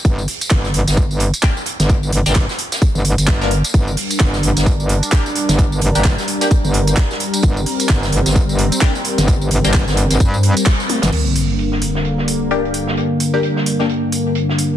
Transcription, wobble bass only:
X:1
M:4/4
L:1/16
Q:"Swing 16ths" 1/4=130
K:Gm
V:1 name="Wobble bass" clef=bass
G,,,2 z2 G,,,2 G,,, G,,,4 z4 G,,,- | G,,,2 G,,, G,,,2 z4 G,,,2 G,,,4 z | G,,,2 z2 G,,,2 G,,, G,,,4 z4 G,,,- | G,,,2 G,,, G,,,2 z4 G,,,3 z4 |
G,,,2 z2 G,,,2 G,,, G,,,4 z4 G,,,- | G,,,2 G,,, G,,,2 G,,,2 G,,, G,,3 z4 G,,, | z16 | z16 |]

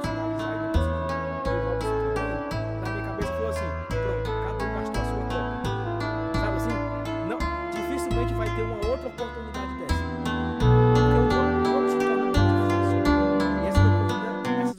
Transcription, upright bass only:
X:1
M:7/8
L:1/8
Q:1/4=86
K:Ddor
V:1 name="Upright bass" clef=bass
A,,,2 E,,2 A,,,3 | A,,,2 E,,2 A,,,3 | A,,,2 A,,,2 A,,,3 | D,,2 A,,,2 D,,3 |
E,,2 B,,,2 E,, z2 | G,,2 D,,2 G,, z2 |]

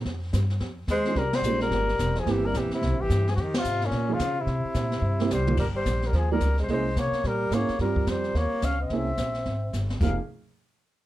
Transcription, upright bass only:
X:1
M:4/4
L:1/8
Q:"Swing" 1/4=217
K:Fm
V:1 name="Upright bass" clef=bass
F,,2 G,,2 F,,2 E,,2 | C,,2 B,,,2 G,,,2 =E,,,2 | G,,,2 B,,, z (3C,, B,,, G,,, G,,2 | F,,2 A,,2 B,,2 D,2 |
C, z B,,2 G,,2 C,,2 | G,,,2 B,,,2 E,,2 D,,2 | C,,2 C, z B,,2 A,, z | G,,2 F,,2 E,, z D,,2 |
C,,2 B,,,2 A,,,2 G,,,2 | F,,, z6 z |]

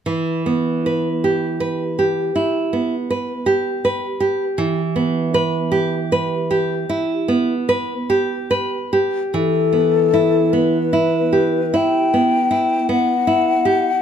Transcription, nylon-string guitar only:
X:1
M:4/4
L:1/8
Q:1/4=52
K:Em
V:1 name="Nylon-string guitar"
(3E, B, B (3G B G (3E B, B (3G B G | (3E, B, B (3G B G (3E B, B (3G B G | (3E, B, E (3B, E G (3E B, E (3B, E G |]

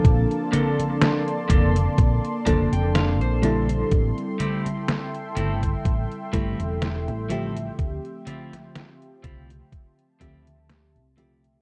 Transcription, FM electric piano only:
X:1
M:4/4
L:1/8
Q:"Swing 16ths" 1/4=62
K:Dm
V:1 name="FM electric piano"
[F,B,CDA]4- [F,B,CDA] [F,B,CDA]2 [G,CEA]- | [G,CEA]4- [G,CEA] [G,A,CEA]2 [F,A,CGe]- | [F,A,CGe]4- [F,A,CGe] [F,A,CGe]2 [F,A,CGe] |]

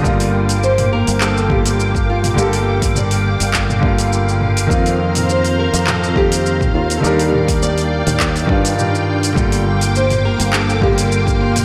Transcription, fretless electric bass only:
X:1
M:4/4
L:1/16
Q:"Swing 16ths" 1/4=103
K:Gm
V:1 name="Fretless electric bass" clef=bass
G,,,6- G,,, G,,,8- G,,, | G,,,6- G,,, G,,,8- G,,, | F,,6- F,, F,,6- F,, E,,2 | E,,6- E,, E,,3 G,,6 |
G,,,6- G,,, G,,,8- G,,, |]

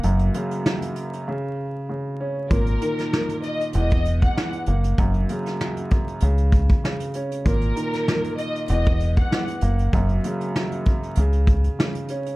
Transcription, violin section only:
X:1
M:4/4
L:1/16
Q:"Swing 16ths" 1/4=97
K:F#mix
V:1 name="Violin section"
z16 | A6 d2 d3 f2 z3 | z16 | A6 d2 d3 f2 z3 |
z16 |]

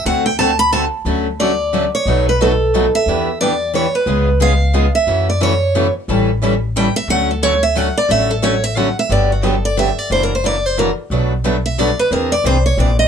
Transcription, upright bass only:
X:1
M:3/4
L:1/8
Q:"Swing" 1/4=179
K:Dmix
V:1 name="Upright bass" clef=bass
D,,6 | [K:D] D,,6 | B,,,6 | E,,6 |
C,,6 | F,,6 | A,,,6 | D,,6 |
A,,,6 | [K:G] G,,,6 | F,,,6 | B,,,6 |
E,,2 ^B,,,2 _B,,,2 |]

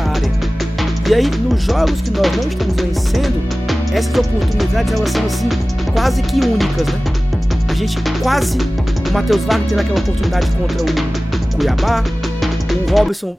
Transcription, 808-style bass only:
X:1
M:4/4
L:1/8
Q:1/4=165
K:Amix
V:1 name="808-style bass" clef=bass
A,,,4 A,,,4 | B,,,6 B,,,2- | B,,,4 D,,4 | B,,,6 B,,,2- |
B,,,4 F,,,4 | A,,,6 A,,,2- | A,,,4 C,,4 | A,,,6 A,,,2- |
A,,,4 A,,,4 |]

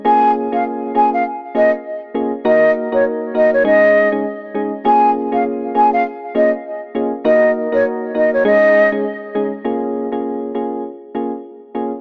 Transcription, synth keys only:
X:1
M:4/4
L:1/16
Q:"Swing 16ths" 1/4=100
K:Bbphr
V:1 name="Synth keys"
[B,DFA]3 [B,DFA]3 [B,DFA]2 z2 [B,DFA] z3 [B,DFA] z | [B,EGB]3 [B,EGB]3 [B,EGB]2 [A,DEA]3 [A,DEA] z2 [A,DEA] z | [B,DFA]3 [B,DFA]3 [B,DFA]2 z2 [B,DFA] z3 [B,DFA] z | [B,EGB]3 [B,EGB]3 [B,EGB]2 [A,DEA]3 [A,DEA] z2 [A,DEA] z |
[B,DFA]3 [B,DFA]3 [B,DFA]2 z2 [B,DFA] z3 [B,DFA] z |]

